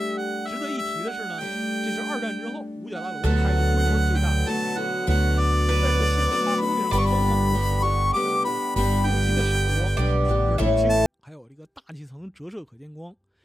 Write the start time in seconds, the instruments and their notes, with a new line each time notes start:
Already playing: twelve-string acoustic guitar G3 A3 D4 G4, harmonica E5
0.17 harmonica F#5
0.47 harmonica E5
0.78 harmonica E5
1.08 harmonica F#5
1.39 twelve-string acoustic guitar G3 A3 D4, harmonica G5
1.44 twelve-string acoustic guitar G4
2.94 harmonica F#5
3.24 fretless electric bass D2, twelve-string acoustic guitar D3 F#3 A3 B3 F#4, accordion D3 F#3 B3, mandolin A4, harmonica F#5
3.85 twelve-string acoustic guitar F#3 A3 B3
4.17 harmonica G5
4.47 twelve-string acoustic guitar F#3 A3 B3 F#4, harmonica A5
4.77 twelve-string acoustic guitar A3 B3 F#4, harmonica F#5
5.07 fretless electric bass D2, twelve-string acoustic guitar D3 F#3 A3 B3 F#4, harmonica F#5
5.39 harmonica D5
5.69 twelve-string acoustic guitar F#3 A3 B3 F#4, mandolin B4
6.00 twelve-string acoustic guitar A3 B3 F#4
6.30 twelve-string acoustic guitar F#3 A3 B3 F#4
6.61 twelve-string acoustic guitar A3 B3 F#4, harmonica B5
6.91 fretless electric bass G1, twelve-string acoustic guitar G2 D3 G3 B3 D4 G4, accordion G4, mandolin D5, harmonica B5
6.99 harmonica C#6
7.06 harmonica B5
7.54 twelve-string acoustic guitar G3 B3 D4 G4
7.83 twelve-string acoustic guitar G3 B3 D4 G4, harmonica C#6
8.13 twelve-string acoustic guitar G3 B3 D4 G4, harmonica D6
8.45 twelve-string acoustic guitar G3 B3 D4 G4, harmonica B5
8.75 fretless electric bass G1, twelve-string acoustic guitar G2 D3 G3 B3 D4 G4, harmonica B5
9.06 harmonica G5
9.37 twelve-string acoustic guitar G3 B3 D4 G4
9.68 twelve-string acoustic guitar G3 B3 D4 G4
9.97 fretless electric bass B1, twelve-string acoustic guitar G3 B3 D4 G4, mandolin D5
10.29 fretless electric bass A1, twelve-string acoustic guitar G3 B3 D4 G4
10.58 fretless electric bass A1, twelve-string acoustic guitar A2 A3 C#4 E4 A4, accordion E3 A3 E4, mandolin E5
10.90 harmonica A5